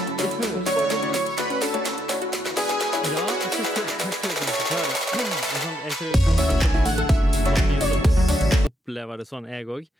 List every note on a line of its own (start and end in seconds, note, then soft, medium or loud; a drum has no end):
0.00 0.41 F#3 medium
0.00 2.29 E4 medium
0.00 0.41 F#4 medium
0.00 0.19 A4 medium
0.00 0.41 A4 medium
0.00 0.16 A5 medium
0.00 5.66 B5 medium
0.07 0.37 F#1 medium
0.07 0.18 C#4 medium
0.07 closed hi-hat soft
0.19 0.26 D3 medium
0.19 0.26 A3 medium
0.19 0.26 C#4 medium
0.19 0.26 E4 medium
0.19 0.26 F#4 medium
0.19 0.26 C#5 medium
0.19 snare medium
0.19 closed hi-hat medium
0.19 open hi-hat medium
0.31 closed hi-hat soft
0.43 0.72 D2 medium
0.43 2.31 D3 medium
0.43 0.51 A3 medium
0.43 2.31 A3 medium
0.43 4.20 F#4 medium
0.43 snare medium
0.43 closed hi-hat medium
0.55 0.62 F#3 loud
0.66 1.00 D3 loud
0.66 1.00 A3 medium
0.66 1.00 C#4 medium
0.66 0.74 D4 medium
0.66 1.00 D4 medium
0.66 1.00 F#4 medium
0.66 1.00 C#5 loud
0.66 1.39 C#5 loud
0.66 1.34 C#6 loud
0.66 snare medium
0.66 closed hi-hat medium
0.66 open hi-hat loud
0.79 0.86 A1 loud
0.79 closed hi-hat soft
0.79 closed hi-hat medium
0.90 0.98 A3 loud
0.90 snare medium
0.90 snare loud
0.90 closed hi-hat medium
1.03 1.32 A1 medium
1.03 1.09 D3 medium
1.03 1.09 A3 medium
1.03 1.09 C#4 medium
1.03 1.09 D4 medium
1.03 1.09 F#4 medium
1.03 1.09 D5 loud
1.03 closed hi-hat soft
1.14 1.26 F#3 medium
1.14 snare medium
1.14 closed hi-hat medium
1.14 open hi-hat medium
1.26 closed hi-hat soft
1.38 1.54 D2 medium
1.38 1.71 D3 medium
1.38 1.71 A3 medium
1.38 1.46 A3 medium
1.38 1.71 D4 medium
1.38 1.71 F#4 medium
1.38 1.63 B4 loud
1.38 1.71 C#5 medium
1.38 1.71 D5 medium
1.38 1.60 B5 loud
1.38 snare medium
1.38 closed hi-hat medium
1.38 open hi-hat medium
1.50 1.58 C#4 loud
1.50 closed hi-hat soft
1.62 1.91 D2 medium
1.62 1.70 D4 medium
1.62 2.09 A4 medium
1.62 2.06 A5 medium
1.62 snare medium
1.62 closed hi-hat medium
1.62 open hi-hat loud
1.74 1.81 D3 loud
1.74 1.81 A3 medium
1.74 1.85 A3 medium
1.74 1.81 C#4 medium
1.74 1.81 D4 medium
1.74 1.81 F#4 medium
1.74 1.81 C#5 loud
1.74 closed hi-hat medium
1.85 1.94 C#4 medium
1.85 snare medium
1.85 snare loud
1.85 closed hi-hat medium
1.98 2.27 D2 loud
1.98 closed hi-hat soft
2.09 2.17 A3 medium
2.09 2.17 C#4 medium
2.09 2.17 D4 medium
2.09 2.17 F#4 medium
2.09 2.17 C#5 medium
2.09 2.21 C#5 loud
2.09 snare soft
2.09 snare medium
2.09 closed hi-hat medium
2.09 open hi-hat medium
2.22 2.29 F#4 loud
2.22 closed hi-hat medium
2.33 2.63 E2 loud
2.33 5.63 E3 medium
2.33 4.22 B3 medium
2.33 4.22 D4 medium
2.33 4.22 G#4 medium
2.33 snare medium
2.33 closed hi-hat medium
2.45 2.50 E3 medium
2.45 snare medium
2.57 2.90 G#3 loud
2.57 2.90 B3 medium
2.57 2.90 D4 medium
2.57 2.65 D4 medium
2.57 2.90 E4 medium
2.57 3.30 G#4 loud
2.57 2.90 B4 loud
2.57 3.24 G#5 loud
2.57 snare medium
2.57 closed hi-hat medium
2.57 open hi-hat loud
2.69 2.85 E2 loud
2.69 snare medium
2.69 closed hi-hat soft
2.69 closed hi-hat medium
2.81 snare medium
2.81 snare loud
2.81 closed hi-hat medium
2.93 3.22 G#2 medium
2.93 3.00 G#3 medium
2.93 3.00 B3 medium
2.93 3.00 D4 medium
2.93 3.00 E4 loud
2.93 3.00 E4 medium
2.93 3.00 C#5 loud
2.93 snare medium
2.93 closed hi-hat soft
3.04 3.09 B3 medium
3.04 snare loud
3.04 closed hi-hat medium
3.04 open hi-hat medium
3.17 3.24 B4 loud
3.17 snare medium
3.17 closed hi-hat medium
3.28 3.45 E2 medium
3.28 3.62 G#3 medium
3.28 3.62 B3 medium
3.28 3.62 D4 medium
3.28 3.62 E4 medium
3.28 3.54 F#4 loud
3.28 3.62 C#5 medium
3.28 3.51 F#5 loud
3.28 snare medium
3.28 closed hi-hat medium
3.41 snare medium
3.41 closed hi-hat soft
3.52 3.82 E2 medium
3.52 4.00 E4 medium
3.52 3.96 E5 medium
3.52 snare loud
3.52 closed hi-hat medium
3.52 open hi-hat loud
3.65 3.71 G#3 loud
3.65 3.71 B3 medium
3.65 3.71 D4 medium
3.65 3.71 E4 medium
3.65 3.71 B4 loud
3.65 snare medium
3.65 snare soft
3.65 closed hi-hat medium
3.76 3.84 G#3 loud
3.76 snare loud
3.76 closed hi-hat medium
3.88 4.18 E2 medium
3.88 3.99 D4 medium
3.88 snare medium
3.88 closed hi-hat soft
4.00 4.07 G#3 medium
4.00 4.07 B3 medium
4.00 4.07 D4 medium
4.00 4.07 E4 medium
4.00 4.07 B4 medium
4.00 snare loud
4.00 closed hi-hat medium
4.00 open hi-hat medium
4.12 snare medium
4.12 closed hi-hat soft
4.12 closed hi-hat medium
4.23 4.53 A1 medium
4.23 5.65 A3 medium
4.23 4.32 A3 medium
4.23 5.65 C#4 medium
4.23 snare loud
4.23 closed hi-hat medium
4.30 snare medium
4.36 4.43 E3 loud
4.36 snare medium
4.42 snare medium
4.47 4.81 A2 loud
4.47 4.81 C#4 medium
4.47 4.55 E4 medium
4.47 4.81 E4 medium
4.47 4.81 A4 loud
4.47 5.20 C#5 loud
4.47 5.15 C#6 loud
4.47 snare loud
4.47 closed hi-hat medium
4.47 open hi-hat loud
4.54 snare medium
4.60 4.67 E1 loud
4.60 snare medium
4.60 closed hi-hat medium
4.65 snare medium
4.71 4.79 A3 loud
4.71 snare loud
4.71 closed hi-hat medium
4.77 snare medium
4.83 5.13 E1 loud
4.83 4.90 A2 loud
4.83 4.90 C#4 medium
4.83 4.90 E4 medium
4.83 4.90 B4 loud
4.83 snare soft
4.83 snare loud
4.83 closed hi-hat soft
4.89 snare medium
4.95 5.07 E3 medium
4.95 snare loud
4.95 closed hi-hat medium
4.95 open hi-hat medium
5.01 snare loud
5.07 snare medium
5.07 closed hi-hat medium
5.13 snare medium
5.19 5.35 A1 medium
5.19 5.40 A2 medium
5.19 5.27 A3 medium
5.19 5.40 C#4 medium
5.19 5.40 E4 medium
5.19 5.40 B4 medium
5.19 5.44 B4 loud
5.19 5.41 B5 loud
5.19 snare loud
5.19 closed hi-hat medium
5.25 snare medium
5.31 5.39 C#4 loud
5.31 snare loud
5.31 snare medium
5.31 closed hi-hat medium
5.31 closed hi-hat soft
5.37 snare loud
5.42 5.51 A1 medium
5.42 5.50 A2 medium
5.42 5.50 C#4 medium
5.42 5.50 E4 medium
5.42 5.51 E4 medium
5.42 5.90 A4 medium
5.42 5.50 B4 loud
5.42 5.65 A5 medium
5.42 snare loud
5.42 closed hi-hat medium
5.42 open hi-hat loud
5.49 snare medium
5.54 5.62 A2 medium
5.54 5.66 A3 medium
5.54 5.62 C#4 medium
5.54 5.62 E4 medium
5.54 5.62 A4 loud
5.54 snare loud
5.54 closed hi-hat medium
5.61 snare medium
5.90 6.15 B4 medium
5.90 snare medium
6.14 6.44 F#1 loud
6.14 8.03 F#3 medium
6.14 8.03 E4 medium
6.14 8.03 G#4 medium
6.14 8.03 A4 medium
6.14 6.39 C#5 loud
6.14 8.67 E5 medium
6.14 6.36 C#6 loud
6.14 8.67 C#7 medium
6.14 kick loud
6.14 closed hi-hat medium
6.14 crash loud
6.14 sub drop medium
6.26 6.31 E3 medium
6.26 6.31 E4 medium
6.26 snare medium
6.37 6.71 A3 loud
6.37 6.71 C#4 medium
6.37 6.46 C#4 medium
6.37 6.71 E4 medium
6.37 6.71 F#4 medium
6.37 6.71 C#5 loud
6.37 6.46 C#5 medium
6.37 6.63 E5 loud
6.37 6.60 E6 loud
6.37 closed hi-hat medium
6.37 open hi-hat loud
6.50 6.66 F#1 loud
6.50 closed hi-hat medium
6.50 closed hi-hat soft
6.61 6.87 G#5 loud
6.61 6.84 G#6 loud
6.61 kick loud
6.61 snare loud
6.61 clap loud
6.61 closed hi-hat medium
6.74 7.03 A1 medium
6.74 6.81 A3 medium
6.74 6.81 C#4 medium
6.74 6.81 E4 medium
6.74 6.82 E4 loud
6.74 6.81 F#4 medium
6.74 6.81 E5 loud
6.74 6.81 E5 medium
6.74 closed hi-hat soft
6.85 6.90 A3 medium
6.85 6.90 A4 medium
6.85 7.11 F#5 loud
6.85 7.08 F#6 loud
6.85 closed hi-hat medium
6.85 open hi-hat medium
6.98 7.05 A4 loud
6.98 7.05 A5 medium
6.98 closed hi-hat medium
7.09 7.26 F#1 medium
7.09 7.43 A3 medium
7.09 7.43 C#4 medium
7.09 7.43 E4 medium
7.09 7.43 F#4 medium
7.09 7.82 E5 loud
7.09 7.43 E5 medium
7.09 7.77 E6 loud
7.09 kick loud
7.09 closed hi-hat medium
7.33 7.63 F#1 medium
7.33 closed hi-hat medium
7.33 open hi-hat loud
7.45 7.52 A3 loud
7.45 7.52 C#4 medium
7.45 7.52 E4 medium
7.45 7.52 F#4 medium
7.45 7.52 C#5 loud
7.45 snare soft
7.45 closed hi-hat medium
7.57 7.65 F#3 loud
7.57 7.65 F#4 medium
7.57 kick loud
7.57 snare loud
7.57 clap loud
7.57 closed hi-hat loud
7.57 closed hi-hat medium
7.69 7.99 F#1 medium
7.69 7.80 C#4 medium
7.69 7.80 C#5 medium
7.81 7.88 D3 medium
7.81 7.88 A3 medium
7.81 7.88 C#4 medium
7.81 7.88 E4 medium
7.81 7.88 F#4 medium
7.81 7.88 C#5 medium
7.81 8.28 C#5 medium
7.81 8.25 C#6 medium
7.81 closed hi-hat medium
7.81 open hi-hat medium
7.93 closed hi-hat soft
7.93 closed hi-hat medium
8.04 8.34 D2 medium
8.04 8.67 D3 medium
8.04 8.67 A3 medium
8.04 8.13 A3 medium
8.04 8.67 E4 medium
8.04 8.67 F#4 medium
8.04 8.13 A4 medium
8.04 kick loud
8.04 closed hi-hat medium
8.17 8.24 F#3 loud
8.17 8.24 F#4 medium
8.28 8.62 D3 loud
8.28 8.62 A3 medium
8.28 8.62 C#4 medium
8.28 8.62 D4 medium
8.28 8.36 D4 medium
8.28 8.62 F#4 medium
8.28 8.62 C#5 loud
8.28 8.36 D5 medium
8.28 closed hi-hat medium
8.28 open hi-hat loud
8.40 8.48 A1 loud
8.40 closed hi-hat soft
8.40 closed hi-hat medium
8.52 8.60 A3 loud
8.52 8.60 A4 medium
8.52 kick loud
8.52 snare loud
8.52 clap loud
8.52 closed hi-hat medium